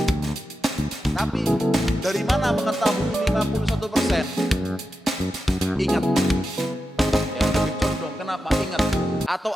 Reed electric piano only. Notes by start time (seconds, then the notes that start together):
1.46 C#3 F#3 B3 E4 G#4
1.60 C#3 F#3 B3 E4 A4
2.15 C#3 F#3 B3 E4 G#4
2.28 C#5
2.33 D5
2.44 F#3 G#3 B3 D4 G#4
2.57 C#5
2.84 F#3 G#3 B3 D4 B4
3.14 D5
3.26 F#3 G#3 B3 D4 G#4
3.95 F3 A3 B3 C#4 G#4
4.37 F3 A3 B3 C#4 G#4
5.88 C#3 F#3 B3 E4 G#4
6.02 C#3 F#3 B3 E4 G#4
6.58 C#3 F#3 B3 E4 B4
6.99 G#3 C4 D#4 G#4 C5 D#5
7.13 G#3 C4 D#4 G#4 C5 D#5
7.40 G#3 C4 D#4 G#4 C5 D#5
7.55 G#3 C4 D#4 G#4 C5 D#5
7.82 G#3 C4 D#4 G#4 C5 D#5
8.50 G#3 C4 D#4 G#4 C5 D#5
8.79 G#3 C4 D#4 G#4 C5 D#5
8.91 C3 F3 A#3 D#4 G4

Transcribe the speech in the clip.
Tapi dari mana mengetahui 51 persen? Ingat. Ya, lebih condong. Kenapa? Ingat. Atau